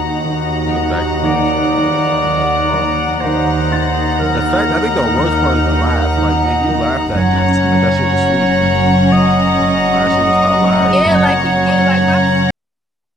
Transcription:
Already playing: D#2 D#4 F#4 F#5 A#5 A6 A#6
0.26 D#3 F#6
0.75 D#3
1.25 D#3 D5
1.74 D#3
2.24 D#3
2.74 D#3
3.21 D#2 D#3 D#4 C5 F#5 A#5
3.72 D#4 A6
4.19 D#3 A#4
4.70 D#3
5.05 G6
5.18 D#3
5.68 D#3
6.18 D#3
6.67 D#3
7.14 F#1 F#2 C#4 C#5 F#5 A#5 C#6
7.65 F#3
8.13 F#2 A#5
8.62 F#2
9.11 F#2 D#5
9.60 F#2
10.10 F#2
10.59 F#2
11.08 F#1 F#2 C#4 C#5 F#5 A#5
11.57 F#3
12.07 F#2

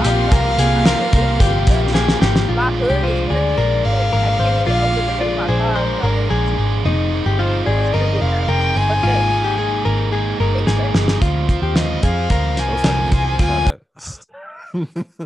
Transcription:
Already playing: C3 A#3 F4
0.03 A#1 A#3 F4 G4 F5, closed hi-hat
0.30 C2 C3 F3 A#3 F4 G4 A#4, kick, closed hi-hat
0.58 C2 A#3 F4 G4 G#4, closed hi-hat
0.85 F3 A#3 F4 G4 A#4, snare, clap, closed hi-hat
1.12 C2 A#3 F4 G4 A#4, kick, closed hi-hat
1.39 G1 C3 F3 A#3 F4 G4, kick, closed hi-hat
1.66 A#1 A#3 F4 G4, kick, closed hi-hat
1.94 F3 A#3 F4 G4 G#4, snare, clap
2.09 snare
2.21 G#1 A#3 F4 G4, snare
2.36 snare
2.48 A#1 A#2 F3 G#3 D4 F4 G#4
2.75 G#3 D4 G#4
2.90 C2 G4
3.03 A#2 F3 G#3 D4 F4 G#4 C5
3.30 D2 G#3 D4 G#4 D5
3.57 A#1 F3 G#3 D4 G#4 A#4
3.84 G#1 G#3 D4 G#4 F5
4.12 G#1 A#2 F3 G#3 D4 G#4 A#4
4.39 G#1 G#3 D4 G#4 C5
4.66 A#1 A#2 F3 G#3 D4 F4 G#4 F5
4.93 G#3 D4 G#4
5.08 G4
5.20 A#2 F3 G#3 D4 F4 G#4 D5
5.47 A#1 G#3 D4 G#4 C5
5.75 F3 G#3 D4 G#4 A#4 C5
6.02 G#1 G#3 D4 G#4 A#4
6.30 A#1 A#2 F3 G#3 D4 G#4
6.56 G#1 G#3 D4 G#4
6.84 F1 F3 C4 D#4 G#4
7.11 C4 D#4 G#4
7.26 G1 G4
7.39 F3 C4 D#4 F4 G#4 C5
7.66 G#1 C4 D#4 G#4 D5
7.93 G1 F3 C4 D#4 G#4 A#4 D#5
8.21 F1 C4 D#4 G#4 F5
8.48 F1 F3 C4 D#4 G#4 A#4 G5
8.76 G1 C4 D#4 G#4 C5 G#5
9.03 G#1 G#3 A#3 D#4 F4 G#4
9.30 A#3 D#4 G#4
9.44 G4
9.58 G#3 A#3 D#4 G#4
9.85 G#1 A#3 D#4 G#4 A#4
10.12 G#3 A#3 D#4 G#4
10.40 G1 A#3 D#4 G#4 A#4
10.67 G#1 G#3 A#3 D#4 G#4, snare
10.94 G1 A#3 D#4 G#4, snare
11.08 snare
11.21 D2 D3 G#3 C4 F4 C5, kick, closed hi-hat
11.49 C4 F4 C5, kick, closed hi-hat
11.62 D#2 G4
11.75 D3 G#3 C4 F4 C5 D#5, snare, closed hi-hat
12.02 F2 C4 F4 G#4 C5 F5, kick, closed hi-hat
12.29 D2 G#3 C4 F4 A#4 C5, kick, closed hi-hat
12.56 C2 C4 F4 C5 G#5, snare, closed hi-hat
12.84 C2 D3 G#3 C4 F4 A#4 C5, snare, closed hi-hat
13.11 C2 C4 F4 C5 G#5, kick, closed hi-hat
13.39 D2 D3 G#3 C4 F4 C5 G#5, kick, closed hi-hat
13.66 C5, kick, closed hi-hat

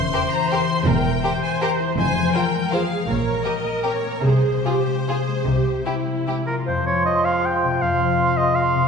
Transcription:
Already playing: E3 A#4 C5 C6
0.12 G4 A#4 C5
0.31 E4 A#5
0.49 F4 G4 A#4 C6
0.69 E4
0.86 E1 E2 E3 A#4 G5
1.04 C5
1.22 G4 A#4 C5
1.42 E4 G#5
1.61 F4 G4 A#4 A#5
1.80 E4
1.98 F1 F2 F3 C5 G#5
2.16 G#4
2.34 F4 A#4 C5 G5
2.53 G#3
2.71 A#3 F4 G#4 C5 F5
2.91 G#3
3.08 A#1 A#2 A#4 C#5
3.26 A#4
3.44 G4 A#4 D#5
3.64 A#3
3.83 C4 G4 A#4 C#5
4.04 A#3
4.22 C2 C3 G#4 C5
4.43 G#4
4.65 F4 G4 G#4
4.86 G#3
5.07 A#3 F4 G#4
5.28 G#3
5.46 C2 C3 G4
5.65 G4
5.85 E4 G4
6.07 G3
6.27 G#3 E4 G4
6.47 G3 F4 A#4
6.67 F2 F3 C5 C6
6.85 C4 C#5
7.05 F4 D#5
7.25 G#4 F5
7.44 F4 G5
7.63 C3
7.80 F2 F5 C6
7.98 C4
8.17 F4
8.36 G#4 D#5
8.55 F4 F5 C6
8.75 C3

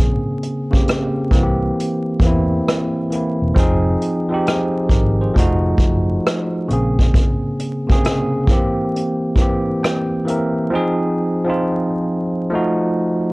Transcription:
Already playing: A#1 C#3 A#3 C4 G#4
0.43 closed hi-hat
0.71 C#3 A#3 C4, kick
0.76 G4
0.88 cross-stick, closed hi-hat
1.31 C2 E3 A#3 C4, kick, closed hi-hat
1.37 F#4
1.43 G4
1.80 closed hi-hat
2.20 E2 E3 A#3, kick, closed hi-hat
2.25 C4 E4
2.68 cross-stick, closed hi-hat
3.10 E3 A#3 C4, closed hi-hat
3.15 E4
3.42 E1
3.54 F1 F3 C4 D#4, kick, closed hi-hat
3.59 G#4
4.02 closed hi-hat
4.29 F3 C4 D#4
4.34 G4
4.46 F4 G#4, cross-stick, closed hi-hat
4.89 G#1 G4 A#4, kick, closed hi-hat
5.21 G#4 C5
5.34 F1 F3 A3 D#4, kick
5.38 F#4, closed hi-hat
5.78 F#1, kick, closed hi-hat
6.27 cross-stick, closed hi-hat
6.68 A#1 C#3 A#3 C4, closed hi-hat
6.73 G#4
6.99 kick
7.14 kick, closed hi-hat
7.60 closed hi-hat
7.87 C3 A#3 C4, kick
7.92 C#3 G#4
8.04 cross-stick, closed hi-hat
8.47 E3 A#3 C4, kick, closed hi-hat
8.52 G4
8.96 closed hi-hat
9.36 E3 A#3, kick, closed hi-hat
9.40 C4 G4
9.83 G5, cross-stick, closed hi-hat
10.25 E3 A#3 C4 E5, closed hi-hat
10.30 A#4
10.70 F3 C4 D#4
10.75 G#4
11.45 F3 C4 D#4
11.50 F4
12.50 F3 A3 D#4
12.55 F#4

